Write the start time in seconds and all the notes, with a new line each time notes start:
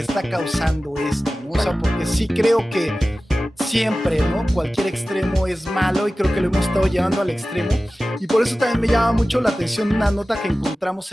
0.08 muted clean electric guitar stroke, muted slap bass stroke, snare, clap, closed hi-hat
0.24 A#2, muted clean electric guitar stroke
0.37 D4 G#4 D5, closed hi-hat
0.52 A#1 D4 G#4 D5
0.67 kick, closed hi-hat
0.83 muted clean electric guitar stroke
0.96 D4 G#4 C5, muted slap bass stroke, closed hi-hat
1.11 C#2, muted clean electric guitar stroke
1.25 muted clean electric guitar stroke, snare, clap, closed hi-hat
1.40 muted clean electric guitar stroke
1.54 D2 D4 G#4 C5, kick, closed hi-hat
1.70 A1, muted clean electric guitar stroke
1.84 A#1 D4 F4 G#4 C5 D5, kick, closed hi-hat
2.14 kick, closed hi-hat
2.29 F2, muted clean electric guitar stroke
2.42 muted clean electric guitar stroke, muted slap bass stroke, snare, clap, closed hi-hat
2.58 A#2, muted clean electric guitar stroke
2.72 D4 G#4 D5, closed hi-hat
2.88 G#2 D4 G#4 D5
3.01 G#2, muted clean electric guitar stroke, kick, closed hi-hat
3.17 muted clean electric guitar stroke
3.30 A#2 D4 G#4 C5, kick, closed hi-hat
3.46 muted clean electric guitar stroke
3.59 muted clean electric guitar stroke, snare, clap, closed hi-hat
3.75 A#2, muted clean electric guitar stroke
3.89 D4 G#4 C5, open hi-hat
4.05 A1, muted clean electric guitar stroke
4.18 A#1 D4 F4 G#4 C5 D5, kick, closed hi-hat, tambourine
4.48 kick, closed hi-hat, tambourine
4.64 A#2, muted clean electric guitar stroke
4.77 muted clean electric guitar stroke, muted slap bass stroke, snare, clap, closed hi-hat, tambourine
4.93 A#2, muted clean electric guitar stroke
5.06 D4 G#4 D5, closed hi-hat, tambourine
5.22 A#1 D4 G#4 D5, tambourine
5.35 muted clean electric guitar stroke, kick, closed hi-hat, tambourine
5.52 muted clean electric guitar stroke, tambourine
5.65 D4 G#4 C5, muted slap bass stroke, closed hi-hat, tambourine
5.81 C#2, muted clean electric guitar stroke, tambourine
5.94 muted clean electric guitar stroke, snare, clap, closed hi-hat, tambourine
6.11 muted clean electric guitar stroke
6.23 D2 D4 G#4 C5, kick, closed hi-hat, tambourine
6.39 A1, muted clean electric guitar stroke
6.53 A#1 D4 F4 G#4 C5 D5, kick, closed hi-hat, tambourine
6.82 kick, closed hi-hat, tambourine
6.98 F2, muted clean electric guitar stroke, tambourine
7.12 muted slap bass stroke, muted clean electric guitar stroke, snare, clap, closed hi-hat, tambourine
7.28 A#2, muted clean electric guitar stroke
7.41 D4 G#4 D5, closed hi-hat, tambourine
7.57 G#2 D4 G#4 D5, tambourine
7.70 G#2, muted clean electric guitar stroke, kick, closed hi-hat, tambourine
7.88 muted clean electric guitar stroke
7.99 A#2 D4 G#4 C5, closed hi-hat, tambourine
8.16 muted clean electric guitar stroke, tambourine
8.29 muted clean electric guitar stroke, snare, clap, closed hi-hat, tambourine
8.45 A#2, muted clean electric guitar stroke
8.59 D4 G#4 C5, closed hi-hat, tambourine
8.74 A1, muted clean electric guitar stroke
8.88 A#1 D4 F4 G#4 C5 D5, kick, closed hi-hat, tambourine
9.18 kick, closed hi-hat, tambourine
9.32 A#2, muted clean electric guitar stroke
9.46 muted slap bass stroke, muted clean electric guitar stroke, snare, clap, closed hi-hat, tambourine
9.61 A#2, muted clean electric guitar stroke
9.76 D4 G#4 D5, closed hi-hat, tambourine
9.90 A#1 D4 G#4 D5
10.06 muted clean electric guitar stroke, kick, closed hi-hat, tambourine
10.21 muted clean electric guitar stroke, tambourine
10.34 D4 G#4 C5, muted slap bass stroke, closed hi-hat, tambourine
10.49 C#2, muted clean electric guitar stroke, tambourine
10.64 muted clean electric guitar stroke, snare, clap, closed hi-hat, tambourine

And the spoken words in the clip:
está causando esto, ¿no? O sea, porque sí creo que siempre, ¿no? Cualquier extremo es malo y creo que lo hemos estado llevando al extremo. Y por eso también me llama mucho la atención una nota que encontramos